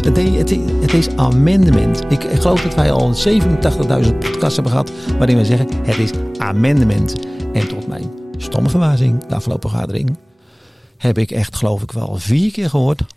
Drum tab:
HH |x-x-x-o-x-x-x---|x-x-x-x-x-x-x---|x-x-x-x-x-x-x-o-|x-x-x-x-x-x-x---|
CP |--------x-------|--------x-------|--------x-------|--------x-------|
BD |o-o---o--------o|o-----o---o-----|o-o---o---------|o-----o---o-----|

HH |x-x-x-x-x-x-x---|----------------|----------------|
CP |--------x-------|----------------|----------------|
BD |o-o---o--------o|----------------|----------------|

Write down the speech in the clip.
Het is, het is, het is amendement. Ik, ik geloof dat wij al 87.000 podcasts hebben gehad. waarin we zeggen: het is amendement. En tot mijn stomme verbazing, de afgelopen vergadering. heb ik echt, geloof ik, wel vier keer gehoord: